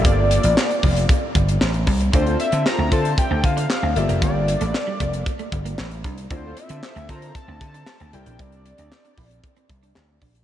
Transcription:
<<
  \new Staff \with { instrumentName = "Analog synth lead" } { \time 4/4 \key g \dorian \tempo 4 = 115 d''2. r4 | c''8 e''8 bes''8 a''8 g''8 f''4 e''8 | d''2. r4 | c''8 e''4 bes''8 a''4. g''8 |
d''2. r4 | }
  \new Staff \with { instrumentName = "Analog polysynth" } { \time 4/4 \key g \dorian r1 | r16 <f' a' c''>16 r8 <f' a' c''>16 r16 <f' a' c''>8 r2 | r1 | r16 <f' a' c''>16 r8 <f' a' c''>16 r16 <f' a' c''>8 r2 |
r1 | }
  \new Staff \with { instrumentName = "Grand piano" } { \time 4/4 \key g \dorian <bes f' g' a' d''>2.~ <bes f' g' a' d''>8 r8 | <c' d' f' a' d''>2.~ <c' d' f' a' d''>8 <bes f' g' a' d''>8~ | <bes f' g' a' d''>2.~ <bes f' g' a' d''>8 r8 | <c' e' f' a' d''>2.~ <c' e' f' a' d''>8 <c' e' g' bes' d''>8~ |
<c' e' g' bes' d''>2.~ <c' e' g' bes' d''>8 r8 | }
  \new Staff \with { instrumentName = "Clean electric guitar" } { \time 4/4 \key g \dorian r1 | d'16 r8 c'16 r16 a16 c'16 r8 c'16 r16 d'16 r16 c'16 r16 bes16 | g16 r8 a16 r16 g16 a16 r8 a16 r16 bes16 r8 d'16 r16 | d'16 r8 c'16 r16 a16 c'16 r8 c'16 r16 d'16 r16 c'16 r16 d'16 |
c'16 r8 d'16 r16 d'16 e'16 r8 c'16 r16 d'16 r8 d'16 r16 | }
  \new Staff \with { instrumentName = "Slap bass" } { \clef bass \time 4/4 \key g \dorian g,,8. a,,16 r8 f,,8 r8 g,,8 a,,8 c,8 | d,8 r16 d16 r16 d,16 d8 r16 d,16 d8 r16 d,16 g,,16 f,,16 | g,,8. a,,16 r8 f,,8 r8 g,,8 a,,8 c,8 | d,8 r16 d16 r16 d,16 d8 r16 d,16 d8 r16 d,16 c,16 bes,,16 |
c,8. d,16 r8 bes,,8 r8 c,8 d,8 bes,,8 | }
  \new DrumStaff \with { instrumentName = "Drums" } \drummode { \time 4/4 <hh bd>8 hh16 hh16 <hc sn>16 hh16 <hho bd>16 hh16 <hh bd>8 <hh bd>16 hh16 <hc sn>16 hh16 <hho bd>16 hh16 | <hh bd>16 hh16 hh16 hh16 <hc sn>8 <hh bd>16 hh16 <hh bd>8 <hh bd>16 hh16 <hc sn>8 hh16 hh16 | <hh bd>8 hh16 hh16 <hc sn>8 <hh bd>16 hh16 <hh bd>16 hh16 <hh bd>16 hh16 <hc sn>16 hh16 <hh bd>16 hh16 | <hh bd>8 hh16 hh16 <hc sn>16 hh16 <hh bd>16 hh16 <hh bd>8 <hh bd>16 hh16 <hc sn>16 hh16 hh16 hh16 |
<hh bd>16 hh16 hh16 hh16 <hc sn>16 hh16 <hho bd>16 hh16 <hh bd>16 hh16 <hh bd>16 hh16 <hc sn>8 <hho bd>16 hh16 | }
>>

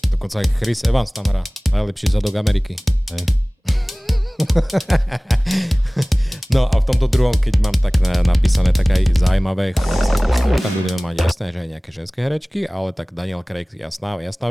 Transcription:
<<
  \new Staff \with { instrumentName = "Wobble bass" } { \clef bass \time 4/4 \key c \lydian \tempo 4 = 148 r1 | r1 | r1 | r1 |
r1 | r1 | e,,8. e,,8 b,,8. r4. e,8 | }
  \new DrumStaff \with { instrumentName = "Drums" } \drummode { \time 4/4 <hh bd>4 <hh bd>8 hh8 <hh bd>8. hh16 <hh bd>8 hh16 hh16 | <hh bd>4 <hh bd>8 hh8 <hh bd>8. hh16 <hh bd>8 hh16 hh16 | <hh bd>4 <hh bd>8 hho8 <hh bd>8. hh16 <hh bd>8 hh16 hh16 | <hh bd>4 <hh bd>8 hho8 <hh bd>8. hh16 <hh bd>8 hh16 hh16 |
<hh bd>8 bd8 <hh bd>8 <hho bd>8 <hh bd>8 bd16 hh16 <hh bd>8 <hh bd>16 hh16 | <hh bd>16 bd16 bd16 bd16 <hh bd>16 bd16 <hho bd>16 bd16 <hh bd>16 bd16 bd16 <hh bd>16 r4 | <cymc hh bd>4 hh8 hho8 <hh sn>8. hh16 hh8 hh8 | }
>>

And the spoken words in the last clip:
Dokonca aj Chris Evans tam hrá. Najlepší zadok Ameriky. Hej. No a v tomto druhom, keď mám tak na- napísané tak aj zaujímavé chlapské postavy, tam budeme mať jasné, že aj nejaké ženské herečky, ale tak Daniel Craig, jasná, jasná